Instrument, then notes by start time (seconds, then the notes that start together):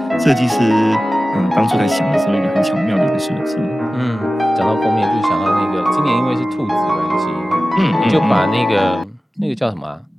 upright piano
Already playing: F#2 G#3 C4 G#4 D#5
0.10 E2 E5
0.30 F#5
0.50 G#3 C#4 G#4 G#5
0.71 A#5
0.93 G#3 C#4 G#4 B5
1.12 A#5
1.33 E2
1.51 G#5
1.71 G#3 C#4 G#4 F#5
1.91 E5
2.13 G#3 C#4 G#4 D#5
2.33 C#5
2.56 D#2 D#5
2.76 E5
2.97 A#3 D#4 G4 D#5
3.39 A#3 D#4 G4
3.79 A#2
4.21 A#3 D#4 G4
4.40 G5
4.61 A#3 D#4 G4 A#5
4.82 G5
5.02 D#2 G#5
5.24 C6
5.46 F#3 D#4 G#4 D#6
5.86 F#3 D#4 G#4 C#6
6.07 C6
6.30 G#2
6.69 F#3 D#4 G#4 G#5
6.89 C#6
7.10 F#3 D#4 G#4 C6
7.51 E2 C#6
7.71 B5
7.93 E3 C#4 G#4 A5
8.14 G#5
8.35 E3 C#4 G#4 B5
8.56 A5
8.77 E2 G#5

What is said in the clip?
设计师啊、呃，当初在想的时候，一个很巧妙的一个设计。嗯，讲到封面，就想到那个今年因为是兔子关系，嗯，你就把那个、嗯、那个叫什么、啊？